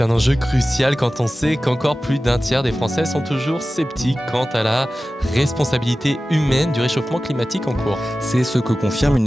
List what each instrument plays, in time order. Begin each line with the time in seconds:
Already playing: nylon-string guitar D3 A3 D4 F#4
0.16 upright bass B1, nylon-string guitar B2 F#3 B3 D4 F#4
0.39 trumpet F#5
0.58 nylon-string guitar F#3 B3 D4 F#4
0.81 trumpet D5
1.00 nylon-string guitar F#3 B3 D4 F#4
1.22 trumpet C#5
1.41 upright bass E2, nylon-string guitar E2 B2 E3 A3 B3 E4, trumpet B4
1.84 nylon-string guitar E3 A3 B3 E4
2.06 nylon-string guitar E3 A3 B3 E4
2.26 upright bass G#1, nylon-string guitar E3 G#3 B3 E4
2.49 upright bass F#1, nylon-string guitar E3 G#3 B3 E4
2.68 upright bass F#2, nylon-string guitar F#2 C#3 F#3 A3 C#4 F#4
2.89 trumpet C#5 F#5
3.13 nylon-string guitar F#3 A3 C#4 F#4
3.32 trumpet A4 D5
3.55 nylon-string guitar F#3 A3 C#4 F#4
3.74 trumpet A4 C#5
3.96 upright bass B1, nylon-string guitar B2 F#3 B3 D4 F#4
4.16 trumpet D5 F#5
4.38 nylon-string guitar F#3 B3 D4 F#4
4.58 trumpet B4 D5
4.81 nylon-string guitar F#3 B3 D4 F#4
5.01 trumpet A4 C#5
5.22 upright bass E2, nylon-string guitar E2 B2 E3 G#3 B3 E4
5.34 trumpet A4 C#5
5.43 trumpet G#4 B4
5.63 nylon-string guitar E3 G#3 B3 E4
5.85 trumpet E4 G#4
5.97 trumpet F#4 A4
6.04 nylon-string guitar E3 G#3 B3 E4, trumpet E4 G#4
6.47 upright bass A1, nylon-string guitar A2 E3 A3 C#4 E4, trumpet E4 A4
6.92 nylon-string guitar E3 A3 C#4 E4
7.13 nylon-string guitar A3 C#4 E4
7.32 nylon-string guitar E3 A3 C#4 E4, trumpet E4 A4
7.54 nylon-string guitar A3 C#4 E4, trumpet G#4 B4
7.75 upright bass A1, nylon-string guitar A2 E3 A3 C#4 E4, trumpet A4 C#5
8.20 nylon-string guitar E3 A3 C#4 E4
8.39 trumpet F#4 A4
8.58 nylon-string guitar E3, trumpet E4 A4
8.63 nylon-string guitar A3 C#4 E4
8.85 nylon-string guitar A3 C#4 E4
9.01 upright bass E1, nylon-string guitar E2 B2 E3, trumpet E4 G#4
9.05 nylon-string guitar G#3 B3 E4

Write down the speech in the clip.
un enjeu crucial quand on sait qu'encore plus d'un tiers des Français sont toujours sceptiques quant à la responsabilité humaine du réchauffement climatique en cours. C'est ce que confirme une